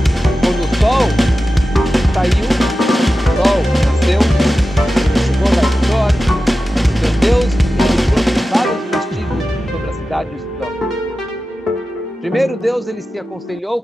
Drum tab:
RD |x---x---x---x---x---x-x-x---x-x-|x---x---x---x---x---x-x-x---xxxx|x---x---x---x---x---x-x-x---xxx-|x---x---x---x---x---x-x-x---x---|
SD |--o-----o-----o---o-o---o-------|------o-o-----o---o-o-o---o-oooo|--o-----o-----o-----o---o---ooo-|------o-o---o-----o-o-o---o-----|
BD |o---o-----------o---------o-----|o---o-----o-----o---------------|o---o-----------o---------o-----|o---o-----o---------------------|

RD |x---x---x---x---x---x-x-x---x-x-|x---xxx-x---x-x-x---x-------x---|--------------------------------|--------------------------------|
SD |--o-----o-----o---o-o---o-------|----ooo-o---o-o-o-o-o-----------|--------------------------------|--------------------------------|
BD |o---o-----------o---------o-----|o---------o---------------------|--------------------------------|--------------------------------|

RD |--------------------------------|
SD |--------------------------------|
BD |--------------------------------|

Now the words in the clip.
quando o sol saiu, o sol nasceu, ele chegou lá em Zor. Então Deus ele trouxe vários castigos sobre a cidade de Sodom. Primeiro, Deus ele se aconselhou